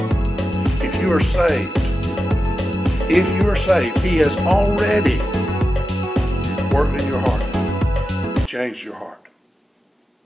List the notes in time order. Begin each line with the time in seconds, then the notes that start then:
0.10 F#1 F#3 A3 B3 E4 G#4 B4 G#5 E6, kick, closed hi-hat, shaker
0.25 closed hi-hat, shaker
0.38 F#2, open hi-hat, cowbell, shaker
0.53 F#2, closed hi-hat, shaker
0.66 F#1, kick, snare, closed hi-hat, shaker
0.80 A4, closed hi-hat, cowbell, shaker
0.93 F#2 F#3 A3 B3 E4 G#4, open hi-hat, shaker
1.08 F#2, closed hi-hat, shaker
1.21 F#1, kick, closed hi-hat, shaker
1.34 closed hi-hat, cowbell, shaker
1.48 F#2, open hi-hat, shaker
1.62 muted fingered electric bass stroke, closed hi-hat, shaker
1.75 F#1 F#3 A3 B3 E4 G#4, kick, snare, closed hi-hat, cowbell, shaker
1.90 closed hi-hat, shaker
2.03 F#2, open hi-hat, shaker
2.17 F#2, closed hi-hat, cowbell, shaker
2.30 F#1 F#3 A3 B3 E4 G#4 A4, kick, closed hi-hat, shaker
2.45 A4, closed hi-hat, shaker
2.58 F#2, open hi-hat, cowbell, shaker
2.73 F#2, closed hi-hat, shaker
2.86 F#1, kick, snare, closed hi-hat, shaker
3.00 A4, closed hi-hat, cowbell, shaker
3.13 F#2 F#3 A3 B3 E4 G#4, snare, open hi-hat, shaker
3.28 F#2, closed hi-hat, shaker
3.41 F#1, kick, closed hi-hat, shaker
3.55 closed hi-hat, cowbell, shaker
3.68 F#2, open hi-hat, shaker
3.83 muted fingered electric bass stroke, closed hi-hat, shaker
3.96 F#1 F#3 A3 B3 E4 G#4, kick, snare, closed hi-hat, cowbell, shaker
4.10 closed hi-hat, shaker
4.24 F#2, open hi-hat, shaker
4.37 F#2, closed hi-hat, cowbell, shaker
4.50 F#1 F#3 A3 B3 E4 G#4, kick, closed hi-hat, shaker
4.65 closed hi-hat, shaker
4.78 F#2, open hi-hat, cowbell, shaker
4.93 F#2, closed hi-hat, shaker
5.06 F#1, kick, snare, closed hi-hat, shaker
5.20 A4, closed hi-hat, cowbell, shaker
5.33 F#2 F#3 A3 B3 E4 G#4, open hi-hat, shaker
5.48 F#2 F#4, closed hi-hat, shaker
5.61 F#1, kick, closed hi-hat, shaker
5.75 closed hi-hat, cowbell, shaker
5.89 F#2, open hi-hat, shaker
6.03 F#4, muted fingered electric bass stroke, closed hi-hat, shaker
6.16 F#1 F#3 A3 B3 E4 G#4, kick, snare, closed hi-hat, cowbell, shaker
6.30 closed hi-hat, shaker
6.44 F#2, open hi-hat, shaker
6.58 F#2, closed hi-hat, cowbell, shaker
6.70 F#1 F#3 A3 B3 E4 G#4, kick, closed hi-hat, shaker
6.85 closed hi-hat, shaker
6.99 F#2, open hi-hat, cowbell, shaker
7.13 F#2, closed hi-hat, shaker
7.26 F#1, kick, snare, closed hi-hat, shaker
7.41 closed hi-hat, cowbell, shaker
7.53 F#2 F#3 A3 B3 E4 G#4, snare, open hi-hat, shaker
7.68 F#2 B4, closed hi-hat, shaker
7.81 F#1, kick, closed hi-hat, shaker
7.96 closed hi-hat, cowbell, shaker
8.09 F#2, open hi-hat, shaker
8.22 F#3 A3 B3 E4 G#4, muted fingered electric bass stroke, closed hi-hat, shaker
8.36 F#1, kick, snare, closed hi-hat, cowbell, shaker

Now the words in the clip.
If you are saved, if you are saved, he has already worked in your heart and changed your heart.